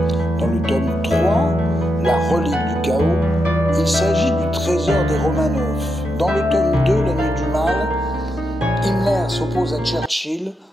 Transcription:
Already playing: E2 F#3 A3 B3 E4 A4 B4 G#5 A5
0.19 A3
0.43 F#3
0.64 A3 E4 C#5
0.87 B3
1.10 E2 G#4 E5
1.34 F#3
1.58 A3
1.81 B3
2.04 A3 B4 G#5
2.30 F#3
2.52 A3 A4 F#5
2.75 B3
2.99 E2
3.22 G3
3.45 B3 F4 D5
3.68 D4
3.93 B3 G4 E5
4.17 G3
4.41 B3
4.65 D4
4.87 D2 A4 F5
5.13 A3
5.35 C4
5.57 D4
5.81 C4
6.05 A3
6.27 C4 G4 E5
6.50 D4
6.73 C2
6.97 A#3
7.18 C4 A4 F5
7.43 D#4
7.67 C4 A#4 G5
7.90 A#3
8.14 C4
8.37 D#4
8.61 A#1 C#5 G#5
8.83 A#3
9.06 C#4
9.31 F4
9.55 C#4
9.78 A#3
10.02 C#4 G5

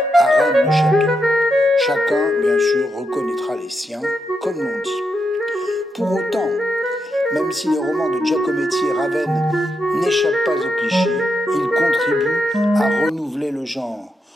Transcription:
0.14 F5
0.26 D#5
0.40 B4
0.54 C#5
0.65 D#3
0.94 G#4
1.08 B4
1.22 A#4
1.51 C#5
1.81 B4
1.95 A#4
2.11 G#4
2.43 G#4
3.07 F#4
4.03 A#4
4.29 F#4
4.44 G#4
4.56 A#4
4.86 F#4
5.14 G#4
5.40 A#4
5.55 F#4
5.67 G#4
5.99 F#3
6.16 A#4
6.29 G#4
6.59 A#4
6.83 B4
7.12 C#5
7.25 A#4
7.39 F#4
7.66 D#4
7.80 F4
7.94 F#4
8.20 D#4
8.34 F#4
8.47 F4
8.72 F#4
8.98 F4
9.26 D#3
9.53 F4
9.79 F#4
10.06 G#4
10.33 A#4
10.47 F#4
10.61 A#4
10.91 F#3
11.05 G#4
11.19 A#4
11.47 F#4
11.71 A#4
11.98 B4
12.12 G#4
12.26 A#4
12.54 G#3
12.81 A#4
13.06 B4

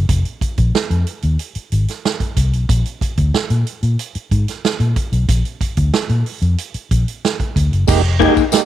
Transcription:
0.09 F1, kick, closed hi-hat
0.25 closed hi-hat
0.41 kick, closed hi-hat
0.58 A#1, kick, closed hi-hat
0.75 snare
0.90 F2, closed hi-hat
1.07 closed hi-hat
1.22 D#2, closed hi-hat
1.39 closed hi-hat
1.55 muted fingered electric bass stroke, closed hi-hat
1.72 G#1, closed hi-hat
1.88 snare, closed hi-hat
2.05 snare
2.20 kick, closed hi-hat
2.37 C2, kick, closed hi-hat
2.53 B1, closed hi-hat
2.69 A#1, kick, closed hi-hat
2.85 closed hi-hat
3.01 kick, closed hi-hat
3.17 D2, kick, closed hi-hat
3.34 snare
3.50 A#2, closed hi-hat
3.67 closed hi-hat
3.83 A#2, closed hi-hat
3.99 closed hi-hat
4.15 muted fingered electric bass stroke, closed hi-hat
4.31 G#2, kick, closed hi-hat
4.48 snare, closed hi-hat
4.65 snare
4.80 A#2, closed hi-hat
4.96 kick, closed hi-hat
5.12 B1, closed hi-hat
5.29 A#1, kick, closed hi-hat
5.45 closed hi-hat
5.61 kick, closed hi-hat
5.77 D2, kick, closed hi-hat
5.94 snare
6.09 A#2, closed hi-hat
6.26 open hi-hat
6.42 F2, closed hi-hat
6.58 closed hi-hat
6.74 muted fingered electric bass stroke, closed hi-hat
6.91 A#1, kick, closed hi-hat
7.08 closed hi-hat
7.25 snare
7.40 kick, closed hi-hat
7.56 D2, kick, closed hi-hat
7.72 F#1, closed hi-hat
7.87 F1 G#3 A#3 D#4 G4, kick, crash, tambourine
8.05 ride
8.20 G#3 A#3 D#4 G4 G#4, kick, ride
8.37 kick, ride, tambourine
8.52 G#3 A#3 D#4 G4, snare, ride, tambourine

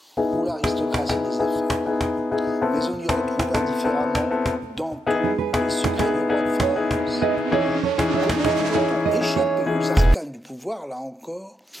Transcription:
0.17 B3 D#4 E4 G#4, cajon slap
0.33 cajon slap
0.48 cajon slap
0.63 B3 D#4 E4 G#4, cajon slap
0.78 cajon slap
0.94 cajon slap
1.09 B3 D#4 E4 G#4, cajon slap
1.24 cajon slap
1.39 B3 D#4 E4 G#4, cajon slap
1.56 cajon slap
1.70 cajon slap
1.86 B3 D#4 E4 G#4, cajon slap
2.01 cajon slap
2.17 cajon slap
2.31 B3 D#4 E4 G#4, cajon slap
2.47 cajon slap
2.62 B3 C4 E4 A4, cajon slap
2.78 cajon slap
2.93 cajon slap
3.08 B3 C4 E4 A4, cajon slap
3.24 cajon slap
3.39 cajon slap
3.54 B3 C4 E4 A4, cajon slap
3.70 cajon slap
3.84 B3 C4 E4 A4, cajon slap
4.01 cajon slap
4.15 cajon slap
4.31 B3 C4 E4 A4, cajon slap
4.46 cajon slap
4.62 cajon slap
4.77 cajon slap
4.92 cajon slap
5.07 B3 D#4 E4 G#4, cajon slap, riser
5.23 E4 G#4, cajon slap
5.38 G#4 B4, cajon slap
5.53 B3 D#4 E4 G#4, cajon slap
5.68 cajon slap
5.84 E4 G#4, cajon slap
5.99 B3 D#4 E4 G#4 B4, cajon slap
6.14 cajon slap
6.29 B3 D#4 E4 G#4, cajon slap
6.45 cajon slap
6.60 A4 C#5, cajon slap
6.76 B3 D#4 E4 G#4, cajon slap
6.91 cajon slap
7.07 cajon slap
7.21 B3 D#4 E4 G#4 B4 D#5, cajon slap
7.37 cajon slap
7.51 E3 C#4 D#4 E4 G#4 C#5, cajon slap
7.68 cajon slap
7.83 A4 C#5, cajon slap
7.98 E3 C#4 D#4 E4 G#4, cajon slap
8.13 C#5 E5, cajon slap
8.29 cajon slap
8.44 E3 C#4 D#4 E4 G#4 B4 D#5, cajon slap
8.60 cajon slap
8.74 E3 C#4 D#4 E4 G#4 C#5
9.06 B4 D#5
9.21 E3 C#4 D#4 E4 G#4
9.36 G#4 C#5
9.66 E3 C#4 D#4 E4 G#4
9.97 E1 B3 D#4 E4 G#4, cajon bass, impact

